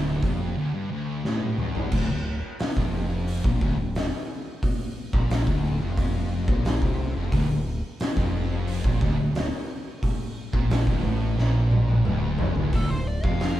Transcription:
0.00 0.21 D1 medium
0.00 0.22 D2 loud
0.22 0.54 F1 medium
0.22 0.56 F2 loud
0.22 kick loud
0.22 open hi-hat soft
0.57 0.73 D2 loud
0.74 0.90 G2 medium
0.92 1.24 D2 loud
1.25 1.58 A2 medium
1.25 snare medium
1.41 high tom medium
1.58 1.91 E2 medium
1.58 mid tom medium
1.75 floor tom loud
1.92 2.08 D1 loud
1.92 2.08 D2 loud
1.92 kick medium
1.92 crash loud
2.10 2.41 D1 medium
2.10 2.36 D2 medium
2.59 snare loud
2.59 open hi-hat medium
2.77 3.40 F1 medium
2.77 3.44 F2 loud
2.77 kick loud
3.27 open hi-hat medium
3.44 3.60 A#1 loud
3.44 3.60 A#2 medium
3.44 kick loud
3.61 3.77 D1 loud
3.61 3.77 D2 loud
3.61 kick loud
3.79 4.10 D1 medium
3.79 4.05 D2 medium
3.95 snare loud
3.95 open hi-hat medium
4.63 kick loud
4.63 open hi-hat medium
5.13 5.45 A#1 loud
5.13 5.46 A#2 loud
5.13 kick loud
5.30 snare loud
5.30 open hi-hat medium
5.47 5.80 D2 loud
5.47 kick loud
5.81 6.45 F1 loud
5.81 6.47 F2 loud
5.97 kick loud
5.97 open hi-hat medium
6.48 6.79 A#1 loud
6.48 6.81 A#2 loud
6.48 kick loud
6.65 snare loud
6.65 open hi-hat medium
6.82 7.13 C2 loud
6.82 7.15 C3 loud
6.82 kick loud
7.16 7.31 F1 loud
7.16 7.32 F2 loud
7.32 7.48 D1 loud
7.32 7.49 D2 loud
7.32 kick loud
7.32 open hi-hat medium
7.49 7.80 D1 medium
7.49 7.77 D2 medium
8.00 snare loud
8.00 open hi-hat medium
8.17 8.80 F1 loud
8.17 8.83 F2 loud
8.17 kick loud
8.67 open hi-hat medium
8.84 9.00 A#1 loud
8.84 9.00 A#2 loud
8.84 kick loud
9.01 9.17 D1 loud
9.01 9.17 D2 loud
9.01 kick loud
9.18 9.50 D1 medium
9.18 9.45 D2 medium
9.35 snare loud
9.35 open hi-hat medium
10.03 kick medium
10.03 open hi-hat medium
10.53 10.85 A#1 loud
10.53 10.86 A#2 loud
10.53 kick loud
10.70 snare loud
10.70 open hi-hat medium
10.87 11.03 D1 medium
10.87 11.03 D2 loud
10.87 kick loud
11.04 11.36 A1 loud
11.04 11.37 A2 loud
11.38 12.02 A#1 medium
11.38 12.05 A#2 loud
11.38 snare medium
11.71 high tom medium
11.88 high tom medium
12.05 12.37 D1 medium
12.05 12.38 D2 loud
12.05 mid tom medium
12.38 12.55 F1 medium
12.38 12.55 F2 loud
12.38 floor tom loud
12.56 12.72 D1 medium
12.56 12.72 D2 loud
12.56 floor tom loud
12.73 12.89 D1 loud
12.73 12.89 D2 loud
12.73 12.90 A4 medium
12.73 kick loud
12.73 open hi-hat medium
12.90 13.21 D1 medium
12.90 13.17 D2 medium
12.90 13.07 C5 medium
13.07 13.24 D5 medium
13.23 13.60 F1 loud
13.23 13.60 F2 loud
13.23 13.60 F5 medium
13.23 kick loud
13.40 snare loud
13.40 open hi-hat medium

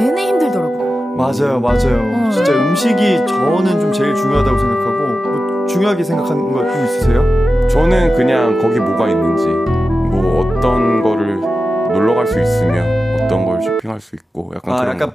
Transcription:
0.00 0.34 B3 soft
0.00 1.23 B3 medium
0.00 0.34 D4 medium
0.00 0.34 G4 medium
0.00 1.19 B4 medium
0.79 1.23 B3 medium
0.79 1.23 D4 medium
0.79 1.24 G4 medium
1.67 1.94 F1 loud
1.67 1.90 B3 medium
1.67 1.94 B4 loud
1.89 2.35 C4 medium
1.89 2.35 C5 medium
2.34 2.77 D4 medium
2.34 2.77 D5 loud
2.58 3.45 G#3 medium
2.58 3.02 C4 medium
2.58 3.02 F4 medium
2.78 3.46 B3 medium
2.78 3.28 B4 medium
3.27 3.50 G4 medium
3.44 3.68 F3 medium
3.44 4.39 G#3 medium
3.44 3.90 C4 medium
3.44 3.91 F4 medium
3.48 3.73 F4 medium
3.67 3.91 G#3 medium
3.71 3.94 G#4 medium
3.89 6.12 G3 medium
3.89 6.13 G4 medium
4.34 4.61 G1 medium
5.24 6.10 G3 medium
5.24 5.68 B3 medium
5.24 5.68 D4 medium
6.12 7.06 G3 medium
6.12 6.56 B3 medium
6.12 6.57 D4 medium
6.57 6.92 B3 medium
6.57 7.05 B4 medium
6.92 7.02 B3 medium
7.01 8.07 E1 loud
7.01 7.45 A3 medium
7.01 7.49 A4 medium
7.44 7.53 B3 medium
7.44 8.36 B4 loud
7.51 7.63 C4 medium
7.61 7.70 B3 medium
7.68 7.78 C4 medium
7.76 7.86 B3 medium
7.85 7.93 C4 medium
7.90 8.77 G3 medium
7.90 8.34 B3 soft
7.90 8.02 B3 medium
7.90 8.35 E4 medium
8.00 8.09 C4 medium
8.08 8.35 B3 medium
8.34 8.77 A3 medium
8.34 8.80 A4 medium
8.78 8.98 G3 medium
8.78 10.54 G3 medium
8.78 9.23 B3 medium
8.78 9.23 E4 medium
8.78 9.02 G4 medium
9.00 9.21 A3 medium
9.00 9.23 A4 medium
9.22 9.69 G3 medium
9.22 9.65 G4 medium
9.66 10.72 E1 loud
9.66 9.89 F#3 medium
9.66 9.87 F#4 medium
9.89 10.11 E3 medium
9.89 10.12 E4 medium
10.10 10.54 F#3 medium
10.10 10.52 F#4 medium
10.50 10.57 A4 medium
10.55 12.36 G3 medium
10.55 10.96 G3 medium
10.55 10.99 B3 medium
10.55 11.00 E4 medium
10.55 11.02 G4 loud
10.98 11.19 E3 medium
10.98 11.22 E4 medium
11.21 11.45 E3 medium
11.21 11.48 E4 medium
11.42 12.36 E3 medium
11.42 12.05 F#3 medium
11.42 11.87 B3 soft
11.42 11.87 E4 medium
11.46 11.88 F#4 medium
11.89 12.35 A4 medium
12.31 13.37 A1 loud
12.31 12.76 B3 medium
12.31 12.71 B4 loud
12.70 12.78 D5 medium
12.75 13.37 C4 medium
12.75 13.38 C5 loud
13.19 13.63 A3 medium
13.19 13.64 C4 medium
13.19 13.64 E4 medium
13.65 13.80 A3 medium
13.65 13.80 A4 loud

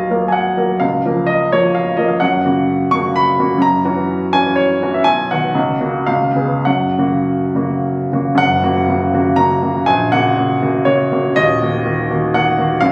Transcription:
0.00 0.85 D#2 medium
0.00 0.11 F#3 soft
0.00 0.11 A#3 soft
0.00 0.11 A#4 soft
0.00 0.86 D#5 medium
0.00 0.27 F5 medium
0.11 0.55 F#3 soft
0.11 0.55 A#3 soft
0.11 0.55 A#4 soft
0.28 0.35 G#5 medium
0.32 0.81 F#5 medium
0.57 0.79 F#3 soft
0.57 0.80 A#3 soft
0.57 0.80 A#4 soft
0.80 1.05 C#2 medium
0.80 1.29 F5 medium
1.06 1.49 F3 soft
1.06 1.49 A#3 soft
1.06 1.49 A#4 medium
1.27 1.52 D#5 medium
1.52 1.95 F3 medium
1.52 1.95 A#3 medium
1.52 1.95 A#4 soft
1.52 1.76 C#5 medium
1.75 1.98 F5 medium
1.97 2.19 F3 soft
1.97 2.19 A#3 soft
1.97 2.20 A#4 medium
1.97 2.09 D#5 medium
2.08 2.21 F5 medium
2.20 2.44 F#2 medium
2.20 2.92 F#5 medium
2.45 2.89 C#3 medium
2.45 2.89 A#3 medium
2.45 2.89 F#4 medium
2.91 3.35 C#3 medium
2.91 3.35 A#3 medium
2.91 3.35 F#4 medium
2.91 3.15 C#6 loud
3.16 3.62 B5 medium
3.40 3.60 C#3 medium
3.40 3.61 A#3 medium
3.40 3.61 F#4 medium
3.58 3.83 F#2 medium
3.58 4.34 A#5 loud
3.85 4.30 E3 medium
3.85 4.30 C#4 medium
3.85 4.30 F#4 medium
4.33 4.79 E3 medium
4.33 4.79 C#4 medium
4.33 4.79 F#4 medium
4.33 4.58 G#5 loud
4.56 4.93 C#5 medium
4.82 5.04 E3 medium
4.82 5.04 C#4 medium
4.82 5.04 F#4 medium
4.94 5.06 E5 medium
5.04 5.30 B1 medium
5.04 5.30 G#5 loud
5.31 5.53 D#3 medium
5.31 5.54 B3 medium
5.31 5.54 F#4 medium
5.31 6.08 F#5 medium
5.55 5.80 C#2 medium
5.80 6.05 C#3 medium
5.80 6.05 A#3 medium
5.80 6.06 F#4 medium
6.06 6.35 C#2 medium
6.06 6.66 F5 medium
6.35 6.63 C#3 soft
6.35 6.63 B3 soft
6.35 6.64 G#4 soft
6.65 6.96 F#2 medium
6.65 8.12 F#5 medium
6.99 7.53 C#3 soft
6.99 7.53 A#3 medium
6.99 7.53 F#4 medium
7.55 8.08 C#3 medium
7.55 8.09 A#3 medium
7.55 8.09 F#4 medium
8.12 8.37 C#3 soft
8.12 8.37 A#3 soft
8.12 8.37 F#4 medium
8.35 8.63 F#1 medium
8.35 8.61 F#2 medium
8.35 9.38 F#5 loud
8.63 8.86 C#3 medium
8.63 8.86 A#3 medium
8.63 8.86 F#4 medium
8.88 9.11 C#3 medium
8.88 9.11 A#3 medium
8.88 9.11 F#4 medium
9.14 9.35 C#3 medium
9.14 9.36 A#3 medium
9.14 9.36 F#4 medium
9.36 9.60 C#3 medium
9.36 9.60 A#3 medium
9.36 9.60 F#4 medium
9.36 9.86 A#5 loud
9.62 9.85 C#3 soft
9.62 9.85 A#3 medium
9.62 9.85 F#4 medium
9.86 10.11 A#1 medium
9.86 10.11 G#5 loud
10.12 10.34 C#3 medium
10.12 10.35 A#3 medium
10.12 10.35 F#4 medium
10.12 10.86 F#5 loud
10.36 10.58 C#3 medium
10.36 10.59 A#3 soft
10.36 10.59 F#4 medium
10.62 10.84 C#3 medium
10.62 10.84 A#3 medium
10.62 10.85 F#4 medium
10.85 11.08 C#3 medium
10.85 11.09 A#3 medium
10.85 11.09 F#4 medium
10.85 11.36 C#5 medium
11.12 11.34 C#3 medium
11.12 11.34 A#3 medium
11.12 11.35 F#4 medium
11.36 11.60 D#1 medium
11.36 11.61 D#2 medium
11.36 12.34 D#5 loud
11.62 11.83 D#3 medium
11.62 11.84 A#3 medium
11.62 11.84 F#4 medium
11.86 12.07 D#3 medium
11.86 12.07 A#3 medium
11.86 12.08 F#4 medium
12.11 12.32 D#3 medium
12.11 12.32 A#3 medium
12.11 12.32 F#4 medium
12.34 12.56 D#3 medium
12.34 12.56 A#3 medium
12.34 12.57 F#4 medium
12.34 12.81 F#5 loud
12.58 12.79 D#3 medium
12.58 12.79 A#3 medium
12.58 12.80 F#4 medium
12.81 12.92 F#1 medium
12.81 12.92 F#2 medium
12.81 12.92 F5 loud

